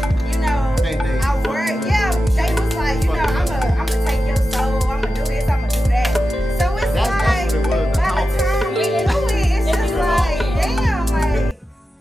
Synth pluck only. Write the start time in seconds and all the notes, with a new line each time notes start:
0.78 C5
6.15 D5
6.60 C5
6.82 D5
7.72 E5
8.39 C5
8.54 C5
8.76 A4